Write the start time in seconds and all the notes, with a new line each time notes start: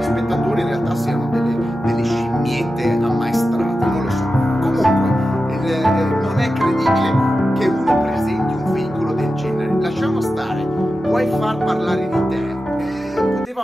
Already playing: D2 A#4 D5 F5
0.07 A#2
0.32 D3
0.57 F3
0.83 A#2
1.07 D3
1.32 A#3
1.58 F3
1.84 A#2
2.10 F4
2.33 D3
2.59 F3
2.84 A#2
3.09 D3
3.33 A#3
3.59 F3
3.82 C2
4.08 G2
4.34 C3
4.59 E3
4.84 G2 E5 A5
5.10 C3
5.34 G3
5.59 E3
5.84 G2 E5 A5
6.11 A4
6.36 C3
6.61 E3 C6
6.86 G2 E5 G5 B5
7.14 C3
7.39 G3
7.64 E3
7.87 D2 D5 F#5 A5
8.14 A2
8.39 D3
8.66 F#3
8.91 A2
9.18 D3
9.44 A3
9.70 F#3
9.97 A2
10.24 A4
10.50 D3
10.77 F#3
11.04 A2 D5
11.33 D3
11.61 A3 F#5
11.87 F#3
12.12 C2 G3 E4
12.66 D4
13.17 G3 C4 D4 A4